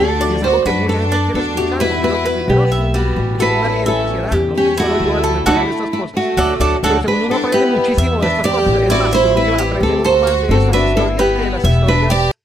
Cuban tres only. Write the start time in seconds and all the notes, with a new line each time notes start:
Already playing: A4
0.21 D5
0.66 F#4
1.12 D4
1.57 G4
1.80 E4
2.26 B4
2.72 E5
2.94 G3
3.40 A4
3.86 E5
4.32 G4
4.77 E4
5.24 A4
5.46 F#4 A4 D5
6.37 F#4 A4 D5
6.61 F#4 A4 D5
6.84 F#4 A4 D5
7.52 B4
7.98 E5
8.44 G4
8.90 E4
9.13 E4
9.58 G4
10.05 A4
10.27 F#4
10.73 E5
11.19 B4
11.65 E5
12.10 G4